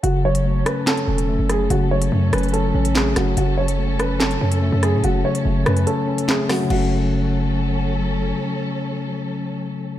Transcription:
<<
  \new Staff \with { instrumentName = "Grand piano" } { \time 4/4 \key fis \minor \tempo 4 = 144 fis'8 cis''4 b'8 a'4. gis'8 | fis'8 cis''4 b'8 a'4 gis'8 fis'8 | fis'8 cis''4 b'8 a'4. gis'8 | fis'8 cis''4 b'8 a'4 gis'8 fis'8 |
fis'2. r4 | r1 | }
  \new Staff \with { instrumentName = "String section" } { \time 4/4 \key fis \minor <fis cis' a'>1~ | <fis cis' a'>1~ | <fis cis' a'>1~ | <fis cis' a'>1 |
<fis cis' a'>1~ | <fis cis' a'>1 | }
  \new Staff \with { instrumentName = "Tine electric piano" } { \time 4/4 \key fis \minor cis8 fis8 a8 cis'8 cis''8 cis'8 a8 fis8 | cis8 fis8 a8 cis'8 cis''8 cis'8 a8 fis8 | cis8 fis8 a8 cis'8 cis''8 cis'8 a8 fis8 | cis8 fis8 a8 cis'8 cis''8 cis'8 a8 fis8 |
<cis fis a cis'>1~ | <cis fis a cis'>1 | }
  \new Staff \with { instrumentName = "808-style bass" } { \clef bass \time 4/4 \key fis \minor fis,,4. r4 e,,8. fis,,8. | fis,,4 fis,8 fis,,4 a,,4 fis,,8 | fis,,2~ fis,,8 fis,8. fis,8 a,16 | fis,,8 r8 fis,,8 fis,8 r2 |
fis,,1 | r1 | }
  \new DrumStaff \with { instrumentName = "Drums" } \drummode { \time 4/4 hh8. hh16 r8 <hh ss>8 <hc hh sn>16 hh8 hh16 r8 <hh ss>8 | hh8. hh16 r8 <hh ss>32 hh32 hh32 hh32 hh8. hh16 <hc sn>8 <hh ss sn>8 | hh8. hh16 r8 <hh ss>8 <hc hh sn>16 hh8 hh16 r8 <hh ss>8 | hh8. hh16 r8 <hh ss>16 hh16 hh8. hh16 <hc sn>8 <hho ss sn>8 |
cymc4 r4 r4 r4 | r4 r4 r4 r4 | }
>>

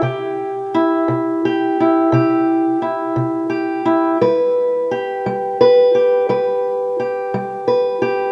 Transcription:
\new Staff \with { instrumentName = "Steel-string acoustic guitar" } { \time 12/8 \key c \major \tempo 4. = 58 << { g'4 e'4 g'8 e'8 g'4 e'4 g'8 e'8 | b'4 g'4 b'8 g'8 b'4 g'4 b'8 g'8 | } \\ { c4 r8 c4 r8 c4 r8 c4 r8 | g4 r8 g4 r8 g4 r8 g4 r8 | } >> }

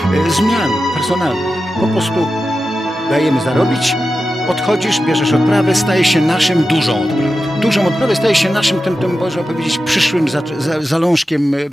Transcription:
<<
  \new Staff \with { instrumentName = "Violin section" } { \time 4/4 \key b \major \tempo 4 = 67 b''4. ais''8 a''2 | fis''4. gis''8 fis''2 | e''4. cis''8 b'4. r8 | }
  \new Staff \with { instrumentName = "Harp" } { \time 4/4 \key b \major <fis, b'>8 cis'8 b'8 fis'8 a,8 cis'8 cis''8 e'8 | b,8 b8 dis''8 dis'8 b,8 gis8 dis''8 dis'8 | cis8 gis8 cis''8 e'8 b,8 b8 dis''8 fis'8 | }
  \new Staff \with { instrumentName = "Viola section" } { \clef bass \time 4/4 \key b \major << { gis'4 fis'4 e'2~ | e'4 dis'2. | e'2 dis'2 | } \\ { cis16 fis16 b16 cis'16 b16 fis16 cis16 fis16 cis16 e16 a16 cis'16 a16 e16 cis16 e16 | dis16 fis16 b16 fis16 dis16 fis16 b16 fis16 dis16 fis16 gis16 fis16 dis16 fis16 gis16 fis16 | cis16 e16 gis16 e16 cis16 e16 gis16 e16 dis16 fis16 ais16 b16 ais16 fis16 dis16 fis16 | } >> }
  \new Staff \with { instrumentName = "Cello section" } { \clef bass \time 4/4 \key b \major fis,4 r4 a,4 r4 | b,4 r4 b,4 r4 | cis4 r4 b,4 r4 | }
>>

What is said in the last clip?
zmian personalnych. Po prostu dajemy zarobić, odchodzisz, bierzesz odprawę, staje się naszym... Dużą odprawę. Dużą odprawę, staje się naszym, tym, tym można powiedzieć, przyszłym za, za, zalążkiem